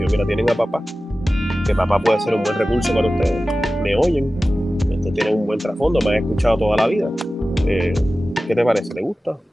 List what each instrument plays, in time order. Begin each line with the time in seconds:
Already playing: tine electric piano F3 A#3 C#4 D#4 G4, clean electric guitar G4
0.07 fingered electric bass G1, kick, shaker
0.48 cross-stick, closed hi-hat
0.87 shaker
1.10 fingered electric bass F#1
1.20 tine electric piano F3 A#3
1.27 fingered electric bass F1, tine electric piano C#4 D#4, clean electric guitar F4, kick, closed hi-hat
1.33 tine electric piano G#3
1.50 cross-stick
1.65 kick, shaker
2.06 clean electric guitar G#4, cross-stick, closed hi-hat
2.28 clean electric guitar F4
2.45 clean electric guitar G4, shaker
2.68 fingered electric bass G1
2.78 tine electric piano F3 A#3
2.84 fingered electric bass F1, tine electric piano C4 D4, clean electric guitar F4, closed hi-hat
2.91 tine electric piano G#4
3.23 fingered electric bass G1, kick, shaker
3.47 clean electric guitar D4
3.64 fingered electric bass F1, cross-stick, closed hi-hat
4.03 fingered electric bass F#1, shaker
4.36 tine electric piano F3 G#3
4.42 fingered electric bass F1, tine electric piano C4 D#4, kick, closed hi-hat
4.48 tine electric piano G#4
4.80 kick, shaker
5.20 cross-stick, closed hi-hat
5.60 shaker
5.84 fingered electric bass G#1
5.93 tine electric piano F3 A#3
5.99 fingered electric bass F1, tine electric piano C#4 D#4, closed hi-hat
6.05 tine electric piano G4
6.38 fingered electric bass G1, kick, shaker
6.78 tine electric piano A#3 G4, cross-stick, closed hi-hat
7.03 tine electric piano C#4 A#4
7.18 shaker
7.39 fingered electric bass F#1, tine electric piano A#3 G4
7.50 tine electric piano F3 A#3
7.56 fingered electric bass F1, tine electric piano C#4 D#4, kick, closed hi-hat
7.62 tine electric piano G#4
7.80 cross-stick
7.95 kick, shaker
8.36 cross-stick, closed hi-hat
8.76 shaker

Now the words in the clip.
Yo, mira, tienen a papá, que papá puede ser un buen recurso para ustedes. Me oyen, este, tienen un buen trasfondo, me han escuchado toda la vida. Eh, ¿Qué te parece? ¿Te gusta?